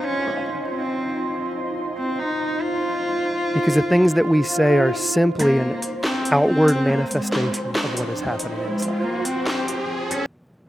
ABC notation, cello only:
X:1
M:4/4
L:1/8
Q:"Swing 16ths" 1/4=140
K:Fm
V:1 name="Cello"
D2 z C4 z | z C E2 F4- | F6 z2 | z B,2 z C2 C2 |
B, A,3 z4 | A,2 B, C C2 z D |]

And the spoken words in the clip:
problem. Because the things that we say are simply an outward manifestation of what is happening inside.